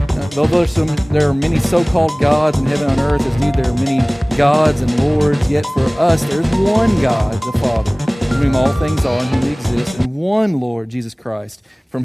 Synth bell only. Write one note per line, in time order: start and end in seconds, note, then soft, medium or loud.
2.09 2.27 C6 medium
2.98 3.06 A#5 medium
3.10 3.17 A#5 medium
3.42 3.61 F5 medium
3.87 3.95 F5 medium
3.99 4.05 F5 medium
5.64 5.83 C6 medium
6.53 6.61 A#5 medium
6.66 6.72 A#5 medium
6.75 7.20 C6 medium
7.42 7.61 C6 medium
8.31 8.50 F6 medium
8.66 8.72 D6 medium
8.76 8.83 D6 medium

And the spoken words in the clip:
Uh, though there's some, there are many so called gods in heaven and earth, as indeed there are many gods and lords, yet for us there's one God, the Father, from whom all things are and whom we exist, and one Lord, Jesus Christ, from